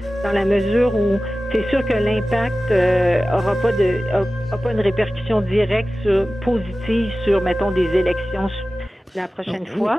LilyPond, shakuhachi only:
\new Staff \with { instrumentName = "Shakuhachi" } { \time 4/4 \key bes \minor \tempo 4 = 54 des''8 des''8 c''4 c''4 c''8. r16 | des''4 r8 c''8 c''2 | }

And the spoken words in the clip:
dans la mesure où c'est sûr que l'impact euh, aura pas de a- a pas une répercussion directe sur, positive sur mettons des élections la prochaine fois.